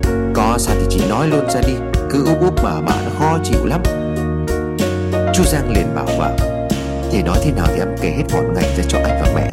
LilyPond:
<<
  \new Staff \with { instrumentName = "Felt piano" } { \time 6/8 \key ees \minor \tempo 4. = 63 bes'4 bes'8 des''8 ees''16 f''16 des''8~ | des''8 ees''8 f''8 ges''4 des''8 | ees''4 bes'8 des''8 ees''16 f''16 des''8~ | des''8 ees''16 f''16 ees''4 r8 des''8 |
bes'4 bes'8 des''8 ees''16 f''16 des''8 | }
  \new Staff \with { instrumentName = "Upright piano" } { \time 6/8 \key ees \minor <bes des' ges'>8 <bes des' ges'>8 <bes des' ges'>8 <bes des' ges'>8 <bes des' ges'>8 <bes des' ges'>8 | <bes ees' ges'>8 <bes ees' ges'>8 <bes ees' ges'>8 <bes ees' ges'>8 <bes ees' ges'>8 <bes ees' ges'>8 | <bes ees' ges'>8 <bes ees' ges'>8 <bes ees' ges'>8 <bes ees' ges'>8 <bes ees' ges'>8 <bes ees' ges'>8 | <bes des' f'>8 <bes des' f'>8 <bes des' f'>8 <bes des' f'>8 <bes des' f'>8 <bes des' f'>8 |
<bes des' f'>8 <bes des' f'>8 <bes des' f'>8 <bes des' f'>8 <bes des' f'>8 <bes des' f'>8 | }
  \new Staff \with { instrumentName = "Upright bass" } { \clef bass \time 6/8 \key ees \minor ges,,4 ges,,8 r4 bes,,8 | ees,4 ees,8 ges,4 bes,,8 | ees,4 ees,8 ges,4 f,,8 | bes,,4 bes,,8 des,4 f,,8 |
bes,,4 bes,,8 des,4 aes,,8 | }
  \new DrumStaff \with { instrumentName = "Drums" } \drummode { \time 6/8 <hh bd>8 hh8 <hh sn>8 <hh sn>8 hh8 <hh bd>8 | <hh bd>8 hh8 <hh bd>8 <hh sn>8 hh8 <hh bd>8 | <hh bd>8 hh8 hh8 <hh sn>8 hh8 <hh bd>8 | <hh bd>8 <hh sn>8 <hh bd>8 <hh sn>8 hh8 <hh bd>8 |
<hh bd>8 hh8 hh8 <hh sn>8 hh8 <hh bd>8 | }
>>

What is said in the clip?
Có sao thì chị nói luôn ra đi, Cứ úp úp mở mở nó khó chịu lắm. Chú Giang liền bảo vợ, Thì nói thế nào thì em kể hết ngọn ngành ra cho anh và mẹ